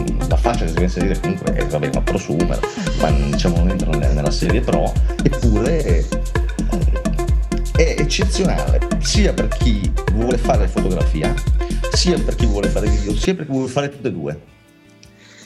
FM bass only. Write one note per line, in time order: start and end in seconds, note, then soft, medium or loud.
0.07 0.28 F1 loud
0.54 0.74 F1 medium
1.00 1.21 F1 loud
1.47 1.67 F1 loud
1.93 2.14 F1 loud
2.40 2.60 F1 loud
2.87 3.07 F1 medium
3.33 3.53 F1 medium
3.80 4.00 F1 loud
4.26 4.46 F1 medium
4.73 4.93 F1 loud
5.19 5.39 F1 loud
5.66 5.86 F1 loud
6.12 6.32 F1 medium
6.59 6.79 F1 loud
7.05 7.26 F1 loud
7.52 7.72 F1 loud
7.98 8.18 F1 medium
8.45 8.65 F1 loud
8.91 9.12 F1 loud
9.38 9.58 F1 loud
9.84 10.05 F1 medium
10.31 10.51 F1 loud
10.77 10.98 F1 loud
11.24 11.44 F1 medium
11.70 11.91 F1 medium
12.17 12.37 F1 loud
12.63 12.84 F1 loud
13.10 13.25 F1 loud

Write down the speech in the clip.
la fascia che si va a inserire comunque è vabbè, una prosumer, ma diciamo non entra nella, serie pro, eppure eh, è eccezionale sia per chi vuole fare fotografia, sia per chi vuole fare video, sia per chi vuole fare tutte e due.